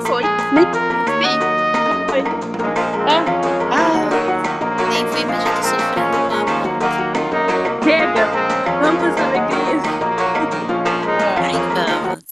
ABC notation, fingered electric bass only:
X:1
M:4/4
L:1/8
Q:1/4=178
K:Bbm
V:1 name="Fingered electric bass" clef=bass
B,,,3 F,,3 E,,2- | E,,3 G,,3 B,,,2- | B,,,3 F,,3 E,,2- | E,,3 B,,,3 B,,,2- |
B,,,3 B,,3 E,,2- | E,,3 G,,2 C,, B,,,2- | B,,,3 F,,3 E,,2- | E,,3 B,,,2 A,,, B,,,2- |
B,,,3 F,,3 E,,2 |]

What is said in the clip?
foi. Sim. Nem foi. Ai, Ai. Nem fui, mas já tô sofrendo com a volta. chega! Vamos pras alegrias. Ai, vamos.